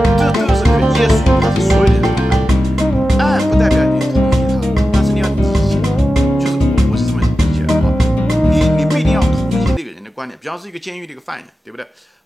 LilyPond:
<<
  \new Staff \with { instrumentName = "Cavaquinho" } { \time 4/4 \key g \minor \tempo 4 = 98 <f' bes' d'' g''>16 <bes' d'' g''>16 r16 <bes' d'' g''>16 <f' bes' d'' g''>16 <bes' d'' g''>16 <f' bes' d'' g''>8 <f' bes' d'' g''>16 <bes' d'' g''>16 r16 <bes' d'' g''>8 <bes' d'' g''>16 <f' bes' d'' g''>16 <bes' d'' g''>16 | \key c \dorian r1 | r1 | r1 | }
  \new Staff \with { instrumentName = "Trombone" } { \time 4/4 \key g \minor bes8 a16 g16 bes16 c'16 bes16 a16 c'16 bes16 g4 r8 | \key c \dorian r8 ees'16 c'8. ees'4 d'16 c'8. bes16 aes16~ | aes8. g8. ces'16 des'4. r8. | r8 ees'16 c'8. ees'4 d'16 c'8. bes16 c'16 | }
  \new Staff \with { instrumentName = "Nylon-string guitar" } { \time 4/4 \key g \minor << { r8 <bes f' a'>16 r16 <bes f' a'>8 r16 <bes f' a'>16 <bes f' a'>8 <bes f' a'>8 r16 <bes f' a'>8. | \key c \dorian <g bes ees'>8 <g bes ees'>8 r16 <g bes ees'>8 <g bes ees'>16 <g bes ees'>8 r16 <g bes ees'>8. <g bes ees'>8 | <f ces' ees'>8 r16 <f ces' ees'>8 <f ces' ees'>8. <f ces' ees'>8. <f ces' ees'>8 <f ces' ees'>8. | <g bes d'>8 <g bes d'>8. <g bes d'>8 <g bes d'>16 <g bes d'>8 r16 <g bes d'>8. <g bes d'>16 r16 | } \\ { g4 d4 g4 d4 | c4 g,4 c4 g,4 | des4 aes,4 des4 aes,4 | ees4 bes,4 ees4 bes,4 | } >> }
  \new Staff \with { instrumentName = "Fingered electric bass" } { \clef bass \time 4/4 \key g \minor g,,8 r8 d,4 g,,8 a,,8 bes,,8 c,8 | \key c \dorian c,4 g,8. c,16 c4 c,16 c,8. | des,4 aes,,8. des,16 des4 des,16 bes,,8. | ees,4 bes,,8. ees,16 ees4 ees,16 bes,,8. | }
  \new DrumStaff \with { instrumentName = "Drums" } \drummode { \time 4/4 <bd cymr ss>8 <cymr ss>16 <bd cymr>16 <bd cymr ss>8 <cymr ss>16 <bd cymr ss>16 <bd cymr>16 ss16 cymr16 <bd cymr ss>16 <bd cymr>16 ss16 cymr16 <bd cymr ss>16 | <hh bd ss>16 hh16 <hh ss>16 bd16 <hh bd ss>8 <hh ss>16 bd16 <hh bd ss>8 <hh ss>16 bd16 <hh bd ss>16 hh16 hh16 <bd ss>16 | <hh bd ss>16 hh16 <hh ss>16 bd16 <hh bd ss>16 hh16 <hh ss>16 <hh bd>16 <hh bd ss>8 <hh ss>16 <hh bd>16 <hh bd ss>8 hh16 <bd ss>16 | <hh bd ss>16 hh16 <hh ss>16 bd16 <hh bd ss>8 <hh ss>16 bd16 <hh bd ss>8 <hh ss>16 bd16 <hh bd ss>16 hh16 hh16 <bd ss>16 | }
>>